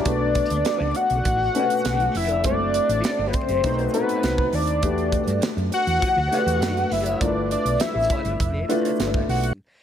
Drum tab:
HH |x-xxx-xxx-xxxxox|x-xxx-xxxxxxx-ox|xxxxxxxxx-xxxxox|x-xxx-xxx-xxx-ox|
SD |----o-------o---|----o-------o---|----o-----o-o-o-|----o-------o---|
BD |o-o-----o-------|o-----o-o----o--|o-o-----o-------|o-----o-o----o--|